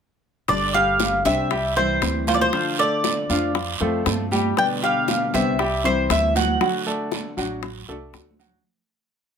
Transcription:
0.48 upright bass G1, nylon-string guitar D3 G3 D4 G4, grand piano D4 D5, cuban tres D5, high bongo, high conga, long guiro
0.74 grand piano G3 G4 G5, cuban tres F5, high bongo, high conga
1.00 high bongo, high conga, short guiro
1.25 upright bass C2, nylon-string guitar G3 D4 G4, grand piano C4 C5 E5, cuban tres E5, high bongo, short guiro
1.50 grand piano G3 G4 G5, muted nylon-string guitar stroke, high bongo, high conga, long guiro
1.76 nylon-string guitar E3 G3 C4 E4, grand piano C4 C5 E5, cuban tres C5, high bongo, high conga
2.01 upright bass D2, nylon-string guitar E3 G3 C4 E4, high bongo, low bongo, high conga, short guiro
2.27 grand piano F3 F4 F5, cuban tres C5, high conga, short guiro
2.34 cuban tres D5
2.41 cuban tres C5
2.53 nylon-string guitar D3 A3 D4 F4, grand piano F3 F4 F5, high bongo, long guiro
2.79 grand piano A3 A4 D5, cuban tres D5, high bongo, high conga
3.04 high bongo, high conga, short guiro
3.29 upright bass F2, grand piano F3 F4 F5, nylon-string guitar A3 D4 F4, high bongo, short guiro
3.54 muted nylon-string guitar stroke, high bongo, high conga, long guiro
3.80 upright bass F2, nylon-string guitar F3 A3 C4 F4, grand piano A3 A4 C5, high bongo, high conga
4.05 upright bass G2, nylon-string guitar F3 A3 C4 F4, high bongo, low bongo, high conga, short guiro
4.31 grand piano G3 G4 G5, high conga, short guiro
4.56 nylon-string guitar B2 D3 G3 B3 G4, grand piano B3 B4 D5, cuban tres G5, high bongo, long guiro
4.82 grand piano G3 G4 G5, cuban tres F5, high bongo, high conga
5.08 high bongo, high conga, short guiro
5.33 upright bass C2, nylon-string guitar D3 G3 B3 G4, grand piano C4 C5 E5, cuban tres E5, high bongo, short guiro
5.59 grand piano G3 G4 G5, muted nylon-string guitar stroke, high bongo, high conga, long guiro
5.84 nylon-string guitar E3 G3 C4 E4, grand piano C4 C5 E5, cuban tres C5, high bongo, high conga
6.10 upright bass D2, nylon-string guitar E3 G3 C4 E4, cuban tres E5, high bongo, low bongo, high conga, short guiro
6.35 grand piano F#3 F#4 F#5, cuban tres F#5, high conga, short guiro
6.60 nylon-string guitar D3 A3 D4 F#4, grand piano F#3 F#4 F#5, high bongo, high conga, long guiro
6.86 grand piano A3 A4 D5, high bongo, high conga
7.12 high bongo, high conga, short guiro
7.37 upright bass A1, grand piano F#3 F#4 F#5, nylon-string guitar A3 D4 F#4, high bongo, short guiro
7.63 muted nylon-string guitar stroke, high bongo, high conga, long guiro
7.88 upright bass C2, grand piano A3 A4 D5, nylon-string guitar A3 D4 F#4, high bongo, high conga
8.14 upright bass D2, nylon-string guitar D3 A3 D4 F#4, high bongo, low bongo, high conga, short guiro
8.30 high conga
8.39 grand piano F#3 F#4 F#5, short guiro
8.48 low conga

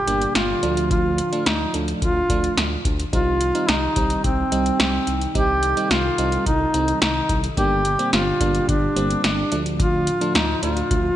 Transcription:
Already playing: analog synth pad A#2 D3 G3 D4 G4, duduk G4
0.07 analog synth bass G1, fm electric piano G3 A#3 D4, closed hi-hat
0.22 closed hi-hat
0.35 analog synth bass G1, duduk F4, snare, closed hi-hat
0.63 analog synth bass D2, analog synth pad A2 F3 F4, fm electric piano F3 A3 D4, closed hi-hat
0.77 closed hi-hat
0.91 duduk F4, kick, closed hi-hat
1.18 closed hi-hat
1.32 fm electric piano F3 A3 D4, closed hi-hat
1.46 analog synth bass D2, duduk D#4, snare, closed hi-hat
1.74 analog synth bass D2, fm electric piano F3 A3 D4, closed hi-hat
1.88 closed hi-hat
2.02 analog synth bass D2, duduk F4, kick, closed hi-hat
2.30 analog synth bass D2, fm electric piano F3 A3 D4, kick, closed hi-hat
2.44 closed hi-hat
2.57 analog synth bass D2, snare, closed hi-hat
2.85 analog synth bass D2, kick, closed hi-hat
3.00 closed hi-hat
3.13 analog synth bass C2, analog synth pad C3 D#3 G3 D#4 G4, fm electric piano G3 C4 D#4, duduk F4, kick, closed hi-hat
3.41 closed hi-hat
3.55 fm electric piano G3 C4 D#4, closed hi-hat
3.68 analog synth bass C2, duduk D#4, snare, closed hi-hat
3.96 analog synth bass C2, fm electric piano G3 C4 D#4, kick, closed hi-hat
4.10 closed hi-hat
4.24 analog synth bass C2, duduk C4, kick, closed hi-hat
4.52 analog synth bass C2, fm electric piano G3 C4 D#4, closed hi-hat
4.66 closed hi-hat
4.80 analog synth bass C2, duduk C4, snare, closed hi-hat
5.07 analog synth bass C2, closed hi-hat
5.21 closed hi-hat
5.35 analog synth bass C2, fm electric piano G3 C4 D#4, duduk G4, analog synth pad A4, kick, closed hi-hat
5.63 closed hi-hat
5.77 fm electric piano G3 C4 D#4, closed hi-hat
5.91 analog synth bass C2, duduk F4, snare, closed hi-hat
6.18 analog synth bass C2, fm electric piano G3 C4 D#4, closed hi-hat
6.32 closed hi-hat
6.46 analog synth bass C2, duduk D#4, kick, closed hi-hat
6.74 analog synth bass C2, fm electric piano G3 C4 D#4, closed hi-hat
6.88 closed hi-hat
7.02 analog synth bass C2, duduk D#4, snare, closed hi-hat
7.29 analog synth bass C2, kick, closed hi-hat
7.44 closed hi-hat
7.57 analog synth bass G1, analog synth pad A#2 D3 G3 D4 G4, fm electric piano G3 A#3 D4, duduk G4, kick, closed hi-hat
7.85 closed hi-hat
7.99 fm electric piano G3 A#3 C4, closed hi-hat
8.13 analog synth bass G1, duduk F4, snare, closed hi-hat
8.41 analog synth bass G1, fm electric piano G3 A#3 D4, kick, closed hi-hat
8.55 closed hi-hat
8.68 analog synth bass G1, duduk D4, kick, closed hi-hat
8.96 analog synth bass G1, fm electric piano G3 A#3 C4, closed hi-hat
9.11 closed hi-hat
9.24 analog synth bass G1, duduk D4, snare, closed hi-hat
9.52 analog synth bass D2, analog synth pad A2 D3 F3 F4, fm electric piano F3 A3 D4, closed hi-hat
9.66 closed hi-hat
9.80 duduk F4, kick, closed hi-hat
10.07 closed hi-hat
10.21 fm electric piano F3 A3 D4, closed hi-hat
10.35 analog synth bass D2, duduk D#4, snare, closed hi-hat
10.63 analog synth bass D2, fm electric piano F3 A3 D4, duduk F4, closed hi-hat
10.77 closed hi-hat
10.91 analog synth bass D2, kick, closed hi-hat

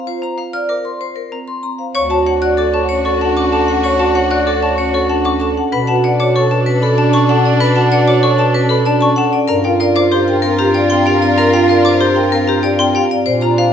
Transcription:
Already playing: marimba C5, vibraphone F5
0.07 marimba F4, vibraphone C5
0.22 marimba C5, xylophone A#5, vibraphone A#5
0.38 xylophone F5, vibraphone F5
0.53 vibraphone D5, marimba D5, xylophone F6
0.69 vibraphone A#4, marimba C5, xylophone D6
0.85 vibraphone C6
1.01 vibraphone C5
1.16 vibraphone A#4
1.32 marimba C4, xylophone A#5
1.48 vibraphone C6
1.63 marimba C4, vibraphone A#5
1.79 marimba C5, vibraphone F5
1.94 bass clarinet D2, string section D4 F#4, soprano saxophone F#4, marimba C#5, vibraphone C#5, xylophone C#6
2.10 marimba F#4, vibraphone A5, xylophone A5
2.26 marimba C#5, vibraphone F#5, xylophone F#5
2.41 marimba F#4, vibraphone D5, xylophone F#6
2.57 vibraphone A4, marimba D5, xylophone D6
2.73 marimba C#5, xylophone A5, vibraphone C#6
2.89 marimba C#4, vibraphone C#5
3.05 marimba A4, vibraphone A4, xylophone C#6
3.21 marimba D4, vibraphone F#5, xylophone A5
3.36 marimba C#4, vibraphone C#6, xylophone D6
3.52 marimba A4, xylophone A5, vibraphone A5
3.68 marimba C#4, vibraphone F#5
3.84 marimba C#5, vibraphone C#5, xylophone C#6
3.99 marimba F#4, xylophone A5, vibraphone A5
4.15 marimba C#5, vibraphone F#5, xylophone F#5
4.31 marimba F#4, vibraphone D5, xylophone F#6
4.47 vibraphone A4, marimba D5, xylophone D6
4.62 marimba C#5, xylophone A5, vibraphone C#6
4.78 marimba C#4, vibraphone C#5
4.93 marimba A4, vibraphone A4, xylophone C#6
5.09 marimba D4, vibraphone F#5, xylophone A5
5.25 marimba C#4, vibraphone C#6, xylophone D6
5.40 marimba A4, vibraphone A5, xylophone A5
5.57 marimba C#4, vibraphone F#5
5.71 bass clarinet B2, string section D4 A4, soprano saxophone D4, vibraphone B4, marimba B4, xylophone B5
5.87 marimba F#4, vibraphone F#5, xylophone A5
6.04 marimba B4, vibraphone D5, xylophone F#5
6.20 marimba F#4, vibraphone C#5, xylophone D6
6.35 vibraphone A4, marimba C#5, xylophone C#6
6.51 marimba B4, vibraphone A5, xylophone A5
6.66 marimba C#4, vibraphone B4
6.82 marimba A4, vibraphone A4, xylophone B5
6.98 marimba D4, vibraphone D5, xylophone A5
7.13 marimba C#4, vibraphone A5, xylophone C#6
7.29 marimba A4, vibraphone F#5, xylophone A5
7.45 marimba C#4, vibraphone D5
7.60 marimba B4, vibraphone B4, xylophone B5
7.76 marimba F#4, vibraphone F#5, xylophone A5
7.92 marimba B4, vibraphone D5, xylophone F#5
8.07 marimba F#4, vibraphone C#5, xylophone D6
8.23 vibraphone A4, marimba C#5, xylophone C#6
8.38 marimba B4, vibraphone A5, xylophone A5
8.54 marimba C#4, vibraphone B4
8.69 vibraphone A4, marimba A4, xylophone B5
8.85 marimba D4, vibraphone D5, xylophone A5
9.01 marimba C#4, vibraphone A5, xylophone C#6
9.16 marimba A4, vibraphone F#5, xylophone A5
9.33 marimba C#4, vibraphone D5
9.47 bass clarinet G2, string section F4 A#4, soprano saxophone F4, vibraphone A#4, marimba A#4, xylophone A#5
9.64 marimba F4, vibraphone F5, xylophone G5
9.80 marimba A#4, vibraphone D5, xylophone F5
9.96 marimba F4, vibraphone C5, xylophone D6
10.12 vibraphone G4, marimba C5, xylophone C6
10.28 marimba A#4, vibraphone G5
10.42 marimba C4, vibraphone A#4
10.58 vibraphone G4, marimba G4, xylophone A#5
10.74 vibraphone D5, xylophone G5
10.90 marimba C4, vibraphone G5, xylophone C6
11.06 marimba G4, vibraphone F5, xylophone G5
11.22 marimba C4, vibraphone D5
11.38 marimba A#4, vibraphone A#4, xylophone A#5
11.53 marimba F4, vibraphone F5, xylophone G5
11.69 marimba A#4, vibraphone D5, xylophone F5
11.85 marimba F4, vibraphone C5, xylophone D6
12.01 vibraphone G4, marimba C5, xylophone C6
12.16 marimba A#4, vibraphone G5
12.32 marimba C4, vibraphone A#4
12.47 marimba G4, vibraphone G4, xylophone A#5
12.63 vibraphone D5, xylophone G5
12.79 marimba C4, vibraphone G5, xylophone C6
12.95 marimba G4, vibraphone F5, xylophone G5
13.10 marimba C4, vibraphone D5
13.26 bass clarinet A#2, soprano saxophone D4, string section F4 D5, vibraphone C5, marimba C5
13.41 marimba F4, vibraphone A#5, xylophone A#5
13.57 marimba C5, xylophone F5, vibraphone F5

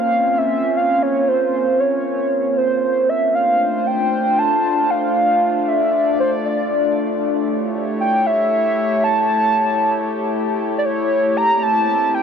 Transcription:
Already playing: ambient pad A#3 C4 C#4 F4
0.00 soft synth lead F5
0.38 soft synth lead E5
0.77 soft synth lead F5
1.02 soft synth lead C#5
1.28 soft synth lead C5
1.80 soft synth lead C#5
2.58 soft synth lead C5
3.09 ambient pad A3 D4 F4 C5, soft synth lead E5
3.35 soft synth lead F5
3.87 soft synth lead G5
4.39 soft synth lead A5
4.90 soft synth lead F5
5.16 ambient pad D5
5.68 soft synth lead E5
6.20 soft synth lead C5
6.45 soft synth lead D5
7.23 ambient pad E4 G4 C#5
8.01 soft synth lead G5
8.26 soft synth lead E5
9.04 soft synth lead A5
10.78 soft synth lead D5
10.85 soft synth lead C#5
11.37 ambient pad A#3 C4, soft synth lead A#5
11.63 soft synth lead A5
12.14 soft synth lead G5

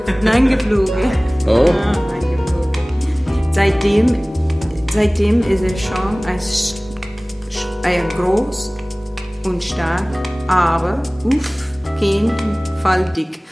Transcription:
Already playing: tine electric piano G#3 F#4 A#4 B4, nylon-string guitar D#5
0.06 sub bass G#1, shaker
0.21 shaker
0.32 sub bass G#1, kick, closed hi-hat, high conga, low conga, shaker
0.48 shaker
0.60 finger snap, shaker
0.75 sub bass G#1, kick, shaker
0.86 nylon-string guitar C#5, closed hi-hat, shaker
1.02 shaker
1.12 sub bass C#2, tine electric piano C#3 B3 D#4 F#4, kick, shaker
1.28 shaker
1.40 closed hi-hat, shaker
1.52 sub bass G#1, tine electric piano C#3 B3 D#4, kick, shaker
1.57 tine electric piano F#4
1.67 nylon-string guitar B4, finger snap, shaker
1.82 sub bass C#2, high conga, shaker
1.94 nylon-string guitar A#4, kick, closed hi-hat, shaker
2.09 shaker
2.21 sub bass C#2, nylon-string guitar B4, shaker
2.38 nylon-string guitar A#4
2.47 sub bass C#2, kick, closed hi-hat, high conga, low conga, shaker
2.62 shaker
2.74 nylon-string guitar G#4, finger snap, shaker
2.89 sub bass C#2, nylon-string guitar F#4, finger snap
3.01 closed hi-hat, shaker
3.16 shaker
3.26 sub bass D#2, tine electric piano D#3 C#4 E4 G4, nylon-string guitar G4, kick, shaker
3.43 shaker
3.54 closed hi-hat, shaker
3.67 sub bass A#1, tine electric piano D#3 C#4 E4, kick, shaker
3.72 tine electric piano G4
3.81 finger snap, shaker
3.96 sub bass D#2, high conga, shaker
4.08 kick, closed hi-hat, shaker
4.23 shaker
4.35 sub bass D#2, shaker
4.50 finger snap, shaker
4.61 sub bass A#1, kick, closed hi-hat, high conga, low conga, shaker
4.77 shaker
4.88 finger snap, shaker
5.04 sub bass D#2, kick, shaker
5.15 closed hi-hat, shaker
5.30 shaker
5.41 sub bass G#1, tine electric piano G#3 F#4 A#4 B4, impact, shaker
5.57 shaker
5.69 closed hi-hat, shaker
5.82 tine electric piano G#3 F#4 A#4, shaker
5.87 tine electric piano B4
5.96 finger snap, shaker
6.11 shaker
6.23 closed hi-hat, shaker
6.38 shaker
6.49 shaker
6.76 closed hi-hat, shaker
6.91 shaker
7.03 finger snap, shaker
7.18 finger snap
7.29 closed hi-hat, shaker
7.45 shaker
7.55 tine electric piano G#3 F#4 A#4 B4, shaker
7.72 shaker
7.83 closed hi-hat, shaker
7.96 tine electric piano G#3 F#4 A#4, shaker
8.00 tine electric piano B4
8.10 finger snap, shaker
8.25 shaker
8.37 closed hi-hat, shaker
8.52 shaker
8.64 shaker
8.79 finger snap
8.91 closed hi-hat, shaker
9.06 shaker
9.17 finger snap, shaker
9.33 shaker
9.44 closed hi-hat, shaker
9.59 shaker
9.69 sub bass C#2, tine electric piano C#3 B3 F#4 D#5, shaker
9.86 shaker
9.98 closed hi-hat, shaker
10.10 tine electric piano C#3 B3 F#4, shaker
10.15 tine electric piano D#5
10.25 finger snap, shaker
10.40 shaker
10.51 closed hi-hat, shaker
10.66 shaker
10.78 shaker
11.05 closed hi-hat, shaker
11.20 shaker
11.31 finger snap, shaker
11.47 finger snap
11.58 closed hi-hat, shaker
11.73 shaker
11.84 sub bass D#2, tine electric piano D#3 C#4 G4 E5, shaker
12.00 shaker
12.12 closed hi-hat, shaker
12.24 tine electric piano D#3 C#4 G4, shaker
12.29 tine electric piano E5
12.39 finger snap, shaker
12.54 shaker
12.65 closed hi-hat, shaker
12.80 shaker
12.92 shaker
13.07 finger snap

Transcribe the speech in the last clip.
nein geflogen. Oh. Ah, nein geflogen. Seitdem, seitdem ist er schon als äh, groß und stark, aber auf keinen Fall dick.